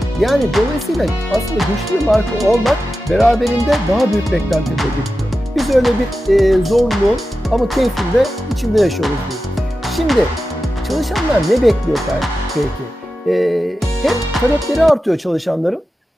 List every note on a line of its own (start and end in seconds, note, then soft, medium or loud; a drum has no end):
0.00 0.25 F#3 medium
0.00 3.16 F#3 medium
0.00 0.25 B3 medium
0.00 1.06 B3 medium
0.00 0.25 D#4 medium
0.00 1.06 D#4 medium
0.00 0.25 B4 medium
0.00 0.77 B4 medium
0.00 1.06 D#5 medium
0.00 kick loud
0.00 closed hi-hat medium
0.15 0.27 B1 medium
0.15 closed hi-hat soft
0.28 0.40 B1 medium
0.28 1.05 F#3 medium
0.28 1.05 B3 medium
0.28 1.05 D#4 medium
0.28 1.05 B4 medium
0.28 closed hi-hat medium
0.41 0.53 F#1 medium
0.41 closed hi-hat medium
0.41 high conga medium
0.55 kick loud
0.55 clap loud
0.55 closed hi-hat medium
0.68 0.80 F#1 medium
0.68 closed hi-hat soft
0.81 closed hi-hat medium
0.94 1.06 B1 medium
0.94 closed hi-hat medium
1.08 1.84 F#3 medium
1.08 3.18 A#3 medium
1.08 1.84 C#4 medium
1.08 1.57 F#4 medium
1.08 1.84 A#4 loud
1.08 5.29 C#5 medium
1.08 1.84 F5 medium
1.08 3.18 F5 medium
1.08 kick loud
1.08 closed hi-hat medium
1.21 closed hi-hat soft
1.34 1.46 F#1 loud
1.34 closed hi-hat medium
1.48 1.60 F#1 medium
1.48 closed hi-hat medium
1.61 2.13 F4 medium
1.61 kick loud
1.61 clap loud
1.61 closed hi-hat medium
1.74 1.86 A#1 medium
1.74 closed hi-hat soft
1.87 2.37 F#3 medium
1.87 2.37 C#4 medium
1.87 2.37 F4 medium
1.87 2.37 A#4 medium
1.87 closed hi-hat medium
2.00 2.13 A#1 medium
2.00 closed hi-hat medium
2.14 3.16 F4 loud
2.14 kick loud
2.14 closed hi-hat medium
2.27 2.39 F#1 medium
2.27 clap soft
2.27 closed hi-hat soft
2.27 high conga medium
2.40 2.52 F#1 medium
2.40 3.17 F#3 medium
2.40 3.17 C#4 medium
2.40 3.17 F4 medium
2.40 3.17 A#4 medium
2.40 closed hi-hat medium
2.40 high conga medium
2.54 2.66 F#1 medium
2.54 closed hi-hat medium
2.67 kick loud
2.67 clap loud
2.67 closed hi-hat medium
2.80 2.92 F#1 medium
2.80 closed hi-hat soft
2.94 closed hi-hat medium
3.07 3.19 F#1 medium
3.07 closed hi-hat medium
3.20 3.97 G#3 loud
3.20 5.30 G#3 medium
3.20 3.97 C#4 medium
3.20 5.30 C#4 medium
3.20 5.30 D#4 medium
3.20 3.97 D#4 medium
3.20 3.32 F#4 loud
3.20 3.97 C#5 loud
3.20 kick loud
3.20 closed hi-hat medium
3.34 closed hi-hat soft
3.47 3.59 C#2 loud
3.47 3.71 G#4 loud
3.47 closed hi-hat loud
3.60 3.72 C#2 medium
3.60 closed hi-hat medium
3.73 4.80 D#4 loud
3.73 kick loud
3.73 clap loud
3.73 closed hi-hat medium
3.86 3.98 C#2 medium
3.86 closed hi-hat soft
3.86 high conga medium
4.00 4.50 G#3 medium
4.00 4.50 C#4 medium
4.00 4.50 D#4 medium
4.00 4.50 C#5 medium
4.00 clap soft
4.00 closed hi-hat medium
4.13 4.25 C#2 medium
4.13 closed hi-hat medium
4.26 kick loud
4.26 closed hi-hat medium
4.26 high tom medium
4.40 4.52 C#2 medium
4.40 closed hi-hat soft
4.40 high tom medium
4.53 4.65 G#1 medium
4.53 5.29 G#3 medium
4.53 5.29 C#4 medium
4.53 5.29 D#4 medium
4.53 5.29 C#5 medium
4.53 closed hi-hat medium
4.66 4.78 C#2 medium
4.66 closed hi-hat medium
4.66 mid tom medium
4.66 high conga medium
4.79 kick loud
4.79 clap loud
4.79 closed hi-hat medium
4.79 mid tom medium
4.93 5.05 G#1 medium
4.93 closed hi-hat soft
4.93 mid tom medium
5.06 closed hi-hat loud
5.06 mid tom medium
5.19 5.31 G#1 medium
5.19 closed hi-hat medium
5.19 mid tom medium
5.32 6.09 A#3 medium
5.32 7.43 A#3 medium
5.32 6.09 D#4 medium
5.32 7.43 D#4 medium
5.32 6.09 F#4 medium
5.32 11.66 F#4 medium
5.32 6.09 D#5 loud
5.32 7.43 D#5 medium
5.32 kick loud
5.32 closed hi-hat medium
5.46 closed hi-hat soft
5.59 5.71 D#1 loud
5.59 clap medium
5.59 open hi-hat loud
5.72 5.84 D#1 medium
5.72 closed hi-hat medium
5.86 kick loud
5.86 clap loud
5.86 closed hi-hat medium
5.99 6.11 F#1 medium
5.99 closed hi-hat soft
6.12 6.62 A#3 medium
6.12 6.62 D#4 medium
6.12 6.62 F#4 medium
6.12 6.62 D#5 medium
6.12 open hi-hat loud
6.25 6.37 F#1 medium
6.25 closed hi-hat medium
6.39 kick loud
6.39 closed hi-hat medium
6.52 6.64 D#1 medium
6.52 clap soft
6.52 closed hi-hat soft
6.52 high conga medium
6.65 6.77 D#1 medium
6.65 7.42 A#3 medium
6.65 7.42 D#4 medium
6.65 7.42 F#4 medium
6.65 7.42 D#5 medium
6.65 open hi-hat loud
6.65 high conga medium
6.78 6.91 D#1 medium
6.78 closed hi-hat medium
6.92 kick loud
6.92 clap loud
6.92 closed hi-hat medium
7.05 7.17 D#1 medium
7.05 closed hi-hat soft
7.18 open hi-hat loud
7.32 7.44 D#1 medium
7.32 closed hi-hat medium
7.45 8.21 A#3 medium
7.45 8.21 C#4 medium
7.45 9.55 C#4 medium
7.45 8.21 F#4 medium
7.45 9.55 A#4 medium
7.45 8.21 C#5 loud
7.45 12.72 F#5 medium
7.45 kick loud
7.45 closed hi-hat medium
7.58 closed hi-hat soft
7.71 7.84 F#1 medium
7.71 clap medium
7.71 open hi-hat loud
7.85 7.97 F#1 medium
7.85 closed hi-hat medium
7.98 kick loud
7.98 clap loud
7.98 closed hi-hat medium
8.11 8.23 F#1 medium
8.11 closed hi-hat soft
8.24 8.74 A#3 medium
8.24 8.74 C#4 medium
8.24 8.74 F#4 medium
8.24 8.74 C#5 medium
8.24 clap soft
8.24 open hi-hat medium
8.38 8.50 F#1 medium
8.38 closed hi-hat medium
8.51 kick loud
8.51 closed hi-hat medium
8.64 8.76 F#1 medium
8.64 closed hi-hat soft
8.78 8.90 F#1 medium
8.78 9.54 A#3 medium
8.78 9.54 C#4 medium
8.78 9.54 F#4 medium
8.78 9.54 C#5 medium
8.78 open hi-hat loud
8.91 9.03 F#2 medium
8.91 closed hi-hat medium
8.91 high conga medium
9.04 kick loud
9.04 clap loud
9.04 closed hi-hat medium
9.17 9.30 F#2 medium
9.17 closed hi-hat soft
9.31 open hi-hat loud
9.44 9.56 F#1 medium
9.44 closed hi-hat medium
9.57 10.34 B3 medium
9.57 10.34 D#4 medium
9.57 11.68 D#4 medium
9.57 10.34 F#4 medium
9.57 11.68 B4 medium
9.57 10.34 D#5 loud
9.57 kick loud
9.57 closed hi-hat medium
9.71 closed hi-hat soft
9.84 9.96 B1 loud
9.84 clap medium
9.84 open hi-hat loud
9.97 10.09 B1 medium
9.97 closed hi-hat medium
10.10 kick loud
10.10 clap loud
10.10 closed hi-hat medium
10.24 10.36 D#2 medium
10.24 closed hi-hat soft
10.37 10.87 B3 medium
10.37 10.87 D#4 medium
10.37 10.87 F#4 medium
10.37 10.87 D#5 medium
10.37 open hi-hat medium
10.50 10.62 D#2 medium
10.50 closed hi-hat soft
10.64 kick loud
10.64 closed hi-hat medium
10.77 10.89 B1 medium
10.77 clap soft
10.77 closed hi-hat soft
10.77 high conga medium
10.90 11.02 B1 medium
10.90 11.67 B3 medium
10.90 11.67 D#4 medium
10.90 11.67 F#4 medium
10.90 11.67 D#5 medium
10.90 open hi-hat loud
10.90 high conga medium
11.03 11.15 B1 medium
11.03 closed hi-hat soft
11.17 kick loud
11.17 clap loud
11.17 closed hi-hat soft
11.30 11.42 B1 medium
11.30 closed hi-hat soft
11.43 open hi-hat loud
11.56 11.68 B1 medium
11.56 closed hi-hat soft
11.70 12.46 A#3 medium
11.70 12.46 C#4 medium
11.70 12.75 C#4 medium
11.70 12.46 F#4 medium
11.70 12.75 F#4 medium
11.70 12.75 A#4 medium
11.70 12.46 C#5 loud
11.70 kick loud
11.70 closed hi-hat soft
11.83 closed hi-hat soft
11.96 12.08 F#1 loud
11.96 clap medium
11.96 open hi-hat loud
12.10 12.22 F#1 medium
12.10 closed hi-hat soft
12.23 kick loud
12.23 clap loud
12.23 closed hi-hat soft
12.36 12.48 F#1 medium
12.36 closed hi-hat soft
12.49 12.99 A#3 medium
12.49 12.99 C#4 medium
12.49 12.99 F#4 medium
12.49 12.99 C#5 medium
12.49 clap soft
12.49 open hi-hat loud
12.63 12.75 F#1 medium
12.63 closed hi-hat medium
13.02 13.79 A#3 medium
13.02 13.79 C#4 medium
13.02 13.79 F#4 medium
13.02 13.79 C#5 medium
13.82 14.59 A#3 medium
13.82 14.59 C#4 medium
13.82 14.59 F#4 medium
13.82 14.90 F#4 medium
13.82 14.84 A#4 loud
13.82 14.90 A#4 medium
13.82 14.59 C#5 loud
13.82 14.90 C#5 medium
13.82 14.90 A#5 medium
13.82 kick loud
13.82 closed hi-hat medium
13.82 crash loud
13.95 closed hi-hat soft
14.09 14.21 F#1 loud
14.09 clap medium
14.09 open hi-hat loud
14.09 high conga medium
14.22 14.34 F#1 medium
14.22 closed hi-hat medium
14.35 kick loud
14.35 clap loud
14.35 closed hi-hat medium
14.48 14.60 A#1 medium
14.48 closed hi-hat soft
14.62 14.90 A#3 medium
14.62 14.90 C#4 medium
14.62 14.90 F#4 medium
14.62 14.90 C#5 medium
14.62 open hi-hat loud
14.75 14.87 A#1 medium
14.75 closed hi-hat medium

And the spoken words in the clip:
Yani dolayısıyla aslında güçlü bir marka olmak beraberinde daha büyük beklentileri de getiriyor. Biz öyle bir e, zorluğun ama keyfinde içinde yaşıyoruz diyeyim. Şimdi çalışanlar ne bekliyor peki? E, hem talepleri artıyor çalışanların